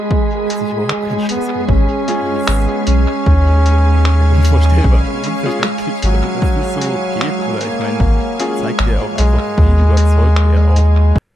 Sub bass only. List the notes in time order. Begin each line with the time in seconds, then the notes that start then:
1.68 G#1
2.48 G#1
2.87 B1
3.26 D#2
4.84 B1
6.03 G#1
8.00 G#1
8.79 G#1
9.19 B1
9.58 D#2